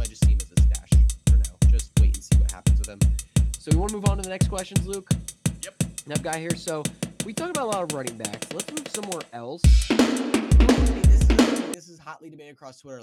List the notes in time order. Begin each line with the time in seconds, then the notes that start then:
0.05 closed hi-hat
0.22 kick, closed hi-hat
0.40 closed hi-hat
0.57 kick, closed hi-hat
0.75 closed hi-hat
0.92 kick, closed hi-hat
1.10 closed hi-hat
1.27 kick, closed hi-hat
1.45 closed hi-hat
1.62 kick, closed hi-hat
1.79 closed hi-hat
1.97 kick, closed hi-hat
2.14 closed hi-hat
2.32 kick, closed hi-hat
2.49 closed hi-hat
2.67 kick, closed hi-hat
2.84 closed hi-hat
3.01 kick, closed hi-hat
3.19 closed hi-hat
3.36 kick, closed hi-hat
3.54 closed hi-hat
3.71 kick, closed hi-hat
3.89 closed hi-hat
4.06 kick, closed hi-hat
4.24 closed hi-hat
4.41 kick, closed hi-hat
4.58 closed hi-hat
4.76 kick, closed hi-hat
4.93 closed hi-hat
5.11 kick, closed hi-hat
5.28 closed hi-hat
5.46 kick, closed hi-hat
5.63 closed hi-hat
5.81 kick, closed hi-hat
5.98 closed hi-hat
6.15 kick, closed hi-hat
6.33 closed hi-hat
6.50 kick, closed hi-hat
6.68 closed hi-hat
6.85 kick, closed hi-hat
7.03 kick, closed hi-hat
7.20 kick, closed hi-hat
7.38 kick, closed hi-hat
7.55 kick, closed hi-hat
7.72 kick, closed hi-hat
7.90 kick, closed hi-hat
8.07 kick, closed hi-hat
8.25 kick, closed hi-hat
8.33 kick
8.42 kick, closed hi-hat
8.51 kick
8.60 kick, closed hi-hat
8.68 kick
8.77 kick, closed hi-hat
8.86 kick
8.94 kick, closed hi-hat
9.03 kick
9.12 kick, closed hi-hat
9.21 kick
9.64 kick, closed hi-hat, crash
9.82 closed hi-hat
9.90 snare
9.99 snare, closed hi-hat
10.17 closed hi-hat
10.34 snare, closed hi-hat
10.51 kick, closed hi-hat
10.60 snare
10.69 snare, closed hi-hat
10.78 kick
10.86 closed hi-hat
11.04 kick, closed hi-hat
11.21 kick, closed hi-hat
11.30 snare
11.39 snare, closed hi-hat
11.56 closed hi-hat